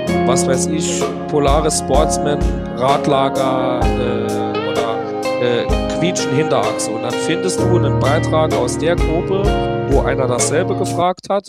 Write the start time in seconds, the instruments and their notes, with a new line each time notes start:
Already playing: steel-string acoustic guitar G#3 C4 F4, string section G#3 F4
0.06 string section F2 C#3 G#4, grand piano F2 F3 G#3 C#4 E4, steel-string acoustic guitar F3, lead electric guitar C#5, closed hi-hat
0.14 grand piano F4
0.53 steel-string acoustic guitar C#4, closed hi-hat
1.00 steel-string acoustic guitar G#3, cross-stick, closed hi-hat
1.47 steel-string acoustic guitar G#4, kick, closed hi-hat
1.93 grand piano G#3 C#4 F4, steel-string acoustic guitar C#4, string section D#4, kick, closed hi-hat
2.41 steel-string acoustic guitar G#3, kick, closed hi-hat
2.88 grand piano C4 G#4, steel-string acoustic guitar C#4, cross-stick, closed hi-hat
3.11 grand piano C#4 A#4
3.34 steel-string acoustic guitar G#3, grand piano D#4 C5, closed hi-hat
3.58 grand piano F4 C#5
3.81 grand piano G#2 D#3 G#3 C4 G5, string section C3 G5, steel-string acoustic guitar G#3, lead electric guitar G#4, kick, closed hi-hat
4.29 steel-string acoustic guitar D#4, closed hi-hat
4.55 lead electric guitar A#4
4.75 steel-string acoustic guitar C4, cross-stick, closed hi-hat
5.08 lead electric guitar G#4
5.22 steel-string acoustic guitar G4, lead electric guitar C5, closed hi-hat
5.69 grand piano G#3 C4 G#4, steel-string acoustic guitar D#4, lead electric guitar D#5, kick, closed hi-hat
6.16 steel-string acoustic guitar C4, lead electric guitar A#4, closed hi-hat
6.63 steel-string acoustic guitar D#4, lead electric guitar C5, cross-stick, closed hi-hat
7.10 steel-string acoustic guitar C4, lead electric guitar A#4, closed hi-hat
7.57 grand piano D#2 A#2 G#3 C#4 D#4, string section C#3 G#3 A#4, steel-string acoustic guitar D#3, closed hi-hat
8.04 steel-string acoustic guitar C#4, lead electric guitar G4, closed hi-hat
8.50 steel-string acoustic guitar A#3, cross-stick, closed hi-hat
8.98 steel-string acoustic guitar G#4, lead electric guitar G#4, kick, closed hi-hat
9.44 grand piano G#3 C#4 F4, steel-string acoustic guitar C#4, lead electric guitar A#4, kick, closed hi-hat
9.91 steel-string acoustic guitar A#3, kick, closed hi-hat
10.38 steel-string acoustic guitar C#4, cross-stick, closed hi-hat
10.86 steel-string acoustic guitar A#3, closed hi-hat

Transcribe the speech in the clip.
was weiß ich, Polaris Sportsman, Radlager äh, oder äh, Quietschen Hinterachse. Und dann findest du einen Beitrag aus der Gruppe, wo einer dasselbe gefragt hat.